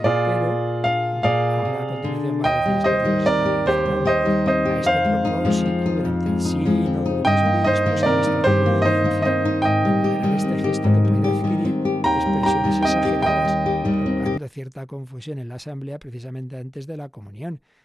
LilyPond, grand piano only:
\new Staff \with { instrumentName = "Grand piano" } { \time 6/8 \key ees \major \tempo 4. = 50 << { d''4 f''8 f''4 r8 | g''8 ees''8 d''8 c''8 ees''8 ees''8 | f''2~ f''8 r8 | g''8 ees''8 d''8 c''8 ees''8 ees''8 |
g''2~ g''8 r8 | bes''8 bes''8 g''8 g''4. | } \\ { <f' aes'>4. <aes' d''>4. | ees''8 c''8 bes'8 g'8 c''8 c''8 | c''2~ c''8 r8 | ees''8 c''8 bes'8 g'8 c''8 c''8 |
ees''2~ ees''8 r8 | g''8 g''8 ees''8 ees''4. | } >> }